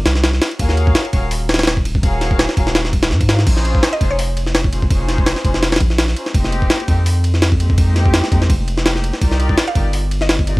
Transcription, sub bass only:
0.06 0.40 C2 medium
0.59 0.94 D#2 loud
1.13 2.47 D#1 medium
2.57 3.13 D#1 medium
3.11 3.46 G#2 loud
3.47 3.82 A#1 loud
4.01 5.35 F1 medium
5.45 5.80 F1 medium
5.80 6.15 A#1 loud
6.34 6.69 F1 loud
6.88 8.22 F2 medium
8.32 8.51 F2 medium
8.50 9.12 F1 medium
9.21 9.56 C2 loud
9.76 10.59 G1 medium

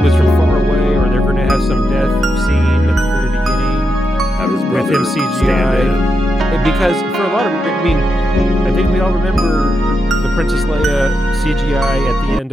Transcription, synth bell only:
0.00 0.96 F#6 medium
1.50 2.25 D#6 medium
2.23 2.99 F6 medium
2.97 3.47 F#6 medium
3.46 4.22 D#6 medium
4.20 4.95 C#6 medium
4.94 5.16 D#6 medium
5.19 6.13 D#6 medium
9.38 10.13 D#6 loud
10.11 10.86 F6 loud
10.84 11.85 F#6 loud
11.82 12.39 C#6 medium

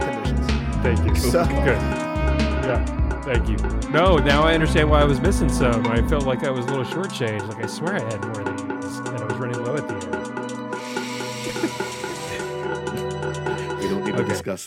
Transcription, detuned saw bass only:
0.25 0.69 C#2 medium
0.73 0.82 G#1 medium
0.85 1.22 E2 loud
1.20 1.30 B1 loud
1.44 1.76 C#2 loud
1.80 1.90 C#2 loud
2.15 2.60 C#2 medium
2.99 3.09 G#1 medium
3.35 3.67 A1 loud
3.70 3.80 A1 loud
4.06 4.50 A1 medium
4.53 4.63 E1 medium
4.65 5.03 C2 medium
5.01 5.11 G1 loud
5.25 5.57 A1 loud
5.61 5.70 A1 loud
5.96 6.20 A1 medium

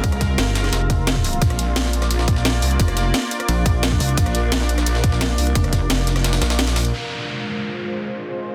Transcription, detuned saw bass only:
1.42 1.75 A#1 medium
1.76 2.09 A#1 medium
2.11 2.61 A#1 loud
2.62 2.78 C2 loud
4.00 4.16 C2 loud
4.17 4.51 A#1 loud
4.52 4.85 A#1 medium
4.86 5.37 A#1 loud
5.38 5.54 C2 loud
6.42 6.92 A#1 loud

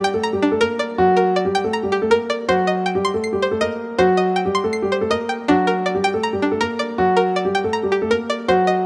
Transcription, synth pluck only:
0.00 0.41 D4 medium
0.00 0.60 A#4 medium
0.00 0.78 D5 medium
0.04 0.98 G5 loud
0.23 1.17 A#5 medium
0.43 1.36 D4 medium
0.61 1.15 A#4 loud
0.79 1.35 D5 medium
1.17 2.10 A#4 medium
1.36 2.29 D5 medium
1.55 2.48 G5 loud
1.73 2.48 A#5 medium
1.92 2.48 G4 medium
2.11 2.48 A#4 loud
2.30 2.48 D5 medium
2.49 3.41 C5 medium
2.67 3.60 D#5 medium
2.86 3.80 G5 medium
3.05 3.98 C6 loud
3.24 4.17 C7 medium
3.42 3.97 C5 medium
3.61 4.16 D#5 medium
3.98 4.91 C5 medium
4.17 5.09 D#5 medium
4.36 5.28 G5 medium
4.55 5.48 C6 medium
4.73 5.48 C7 medium
4.92 5.48 C5 medium
5.11 5.48 D#5 medium
5.29 5.48 G5 medium
5.48 6.41 D4 medium
5.67 6.59 A#4 medium
5.86 6.78 D5 medium
6.04 6.98 G5 loud
6.23 7.17 A#5 medium
6.42 7.36 D4 medium
6.61 7.15 A#4 loud
6.79 7.35 D5 medium
7.17 8.10 A#4 medium
7.36 8.28 D5 medium
7.55 8.48 G5 loud
7.73 8.48 A#5 medium
7.92 8.48 G4 medium
8.11 8.48 A#4 loud
8.30 8.48 D5 medium
8.49 8.85 C5 medium
8.67 8.85 D#5 medium

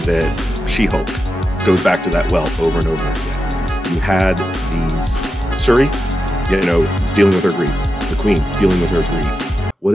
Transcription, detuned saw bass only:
0.04 0.89 F#1 loud
1.25 1.76 F#2 loud
2.12 2.80 F#1 loud
2.82 3.42 F#1 loud
3.42 3.67 F1 loud
4.03 4.54 F#2 medium
4.55 4.71 G#1 loud
4.72 5.23 E1 loud
5.42 5.58 A1 loud
5.59 6.19 F#1 loud
6.19 6.44 F1 loud
6.80 7.31 F#2 loud
7.67 8.35 F#1 loud
8.37 9.22 F#1 loud
9.58 9.71 F#2 medium

